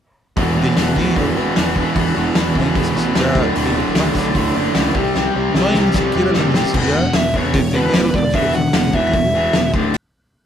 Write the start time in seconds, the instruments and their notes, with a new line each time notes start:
0.37 picked electric bass E1, distorted electric guitar E2 B2 E3, kick, open hi-hat
0.56 distorted electric guitar E2 B2 E3
0.76 picked electric bass E1, distorted electric guitar E2 B2 E3, snare, open hi-hat
0.96 picked electric bass D1, distorted electric guitar E2 B2 E3, kick
1.16 picked electric bass E1, distorted electric guitar E2 B2 E3, kick, open hi-hat
1.36 picked electric bass G#1, distorted electric guitar E2 B2 E3
1.55 picked electric bass E1, distorted electric guitar E2 B2 E3, snare, open hi-hat
1.75 distorted electric guitar E2 B2 E3, kick
1.96 picked electric bass E1, distorted electric guitar E2 B2 E3, kick, open hi-hat
2.16 picked electric bass E1, distorted electric guitar E2 B2 E3
2.35 picked electric bass E1, distorted electric guitar E2 B2 E3, snare, open hi-hat
2.55 picked electric bass E1, distorted electric guitar E2 B2 E3, kick
2.74 picked electric bass E1, distorted electric guitar E2 B2 E3, kick, open hi-hat
2.95 picked electric bass A1, distorted electric guitar E2 B2 E3
3.15 distorted electric guitar E2 B2 E3, picked electric bass E2, snare, open hi-hat
3.35 picked electric bass D1, distorted electric guitar D2 A2 D3, kick
3.54 picked electric bass D1, distorted electric guitar D2 A2 D3, open hi-hat
3.74 distorted electric guitar D2 A2 D3
3.95 picked electric bass D1, distorted electric guitar D2 A2 D3, snare, open hi-hat
4.15 picked electric bass B1, distorted electric guitar D2 A2 D3, kick
4.34 picked electric bass D1, distorted electric guitar D2 A2 D3, kick, open hi-hat
4.54 picked electric bass F#1, distorted electric guitar D2 A2 D3
4.74 picked electric bass C#2, distorted electric guitar D2 A2 D3, snare, open hi-hat
4.94 picked electric bass C2, distorted electric guitar C3 G3 C4, kick
5.14 picked electric bass C2, distorted electric guitar C3 G3 C4, snare
5.34 picked electric bass C2, distorted electric guitar C3 G3 C4
5.54 picked electric bass C2, distorted electric guitar C3 G3 C4, snare
5.74 picked electric bass C2, distorted electric guitar C3 G3 C4, snare
5.94 picked electric bass C2, distorted electric guitar C3 G3 C4, kick, snare
6.14 picked electric bass E1, distorted electric guitar C3 G3 C4
6.34 picked electric bass F#1, distorted electric guitar C3 G3 C4, snare
6.54 distorted electric guitar C3 G3 C4, snare
6.74 picked electric bass E1, distorted electric guitar E2 B2 E3, kick, crash
6.94 distorted electric guitar E2 B2, lead electric guitar F#5
7.13 picked electric bass E1, distorted electric guitar E2 B2, lead electric guitar E5, snare, open hi-hat
7.34 picked electric bass E1, distorted electric guitar E2 B2 E3, lead electric guitar C#5, kick
7.53 picked electric bass E1, distorted electric guitar E2 B2, kick, open hi-hat
7.73 distorted electric guitar E2 B2 E3, lead electric guitar B4
7.93 picked electric bass E1, distorted electric guitar E2 B2, snare, open hi-hat
8.13 picked electric bass E1, distorted electric guitar E2 B2, lead electric guitar D5, kick
8.33 picked electric bass E1, distorted electric guitar E2 B2 E3, lead electric guitar E5, kick, open hi-hat
8.53 distorted electric guitar E2 B2, lead electric guitar F#5
8.73 picked electric bass E1, distorted electric guitar E2 B2, snare, open hi-hat
8.93 picked electric bass E1, distorted electric guitar E2 B2 E3, lead electric guitar E5, kick
9.13 picked electric bass E1, distorted electric guitar E2 B2, kick, open hi-hat
9.34 distorted electric guitar E2 B2 E3
9.53 picked electric bass E1, distorted electric guitar E2 B2, snare, open hi-hat
9.74 picked electric bass D1, distorted electric guitar D2 A2 D3, kick
9.94 distorted electric guitar D2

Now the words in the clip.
del dinero, no hay necesidad del espacio, no hay ni siquiera la necesidad de tener otras personas contigo